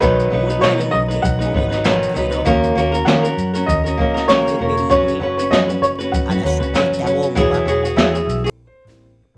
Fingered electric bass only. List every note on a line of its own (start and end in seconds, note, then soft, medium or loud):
0.01 0.27 B1 medium
0.32 0.57 B1 medium
0.62 0.87 B2 loud
0.93 1.18 B1 loud
1.23 1.49 B1 medium
1.54 2.05 G#1 loud
2.15 2.41 C#2 medium
2.46 2.71 D#2 loud
2.76 3.01 D#2 medium
3.07 3.32 D#3 loud
3.37 3.63 F#2 medium
3.68 3.99 D#2 medium
3.99 4.49 C#2 medium
4.60 4.85 E1 medium
4.91 5.16 F#1 medium
5.21 5.46 F#1 loud
5.51 5.77 F#2 loud
5.82 6.07 F#1 medium
6.29 6.41 F#2 loud
6.44 6.58 D#2 medium
6.60 6.72 C#2 medium
6.73 6.99 F#1 medium
7.04 7.18 F#1 medium
7.36 7.61 E1 medium
7.66 7.91 E1 medium
7.97 8.22 E2 loud
8.27 8.50 B1 loud